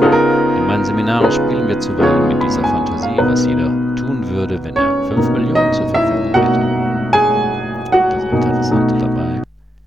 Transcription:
0.02 C#3 B3 D#4 F4 G#4
0.06 A4
0.12 A#4
1.20 C#3 B3 D#4 F4 G#4
1.24 B4
1.99 C#3 B3 D#4 F4 G#4
2.03 C#5
2.41 B5
2.64 G#5
3.03 F5
3.18 B2 B3 D#4 A#4 B4
4.76 C#4 C#5
5.16 B2 A#3 D#4
5.55 D#4 D#5
5.94 E4 E5
6.34 B2 A#3 D#4 F#4 F#5
7.13 G#4 G#5
7.92 F#4 F#5
8.32 B2 A#3 D#4
8.71 B2 A3 D#4

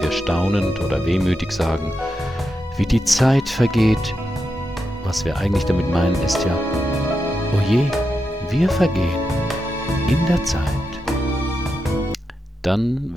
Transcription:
Already playing: G#3 A3 E4 F#4 D#5 D#6
0.02 E4 B4, cajon slap
0.22 cajon slap
0.41 muted fingered electric bass stroke, cajon slap
0.61 G#1 E4 C#5, cajon bass
0.81 A1, cajon bass, cajon slap
1.02 cajon slap
1.20 cajon bass
1.40 G#1, cajon slap
1.60 G#4 C#5 E5 C#6, muted fingered electric bass stroke, cajon slap
1.80 F#1, cajon slap
1.99 B4 F#5, cajon slap
2.19 F1, cajon bass
2.39 E1 B4 B5, cajon bass
2.58 cajon slap
2.77 F#3 G#3 C#4, cajon slap
2.99 cajon slap
3.19 cajon slap
3.38 cajon slap
3.57 B3 E4, muted fingered electric bass stroke, cajon slap
3.77 B1 C#4 F#4, cajon bass
3.97 G#1, cajon bass, cajon slap
4.17 G#1 B3 E4, cajon slap
4.36 cajon bass
4.56 F#1, cajon slap
4.77 G#1, cajon slap
4.96 cajon slap
5.16 F#1
5.35 E1, cajon bass
5.54 C#2 G#2 E3 C#4 D#4 E4 B4 D#5 G#5, cajon bass
5.93 E4 C#5, cajon slap
6.15 B1, cajon bass
6.32 G#4 E5, cajon slap
6.55 cajon slap
6.73 C#2 E3 B3 D#5, cajon bass
6.93 cajon bass
7.05 D#5
7.11 G#4 E5, muted fingered electric bass stroke, cajon slap
7.33 G#1, cajon slap
7.53 cajon slap
7.72 cajon slap
7.90 B1 G#4 D#5, cajon slap
8.31 cajon slap
8.50 G1, cajon slap
8.68 F#1 C#3 A3 E4 C#5 A5, cajon bass
9.08 C#4 A4, cajon slap
9.30 A1, cajon bass
9.50 cajon slap
9.70 cajon slap
9.88 C#2 F#3 A3 E4, cajon bass
10.08 cajon bass
10.28 muted fingered electric bass stroke, cajon slap
10.48 C#2, cajon slap
10.67 cajon bass
10.87 cajon slap
11.06 C2 A#2 G3 A#3 D4 E4 A#4 G5 D6, cajon slap
11.46 cajon slap
11.66 cajon bass
11.85 F#1 B2 A3 C#4 E4 A4 B4 F#5 C#6, cajon bass

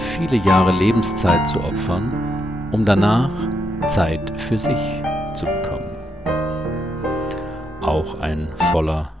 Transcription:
Already playing: D2 A2 D3 C5 F#5 A5 A#5
0.47 F#3 F#5 A5 C6
0.90 A2
1.28 D2 F5 A#5
1.71 A2
2.12 D3
2.97 F3
3.39 A2
3.81 D2 D5 A5
4.22 A2
4.64 D3 D5 F5
5.04 D#5 G5
5.45 G3 D5 F5
6.26 D#2 C5 D#5
6.65 A#2
7.03 D#3 G4 C5
7.81 G3
8.60 F2 F5 A5

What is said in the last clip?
viele Jahre Lebenszeit zu opfern, um danach Zeit für sich zu bekommen. Auch ein voller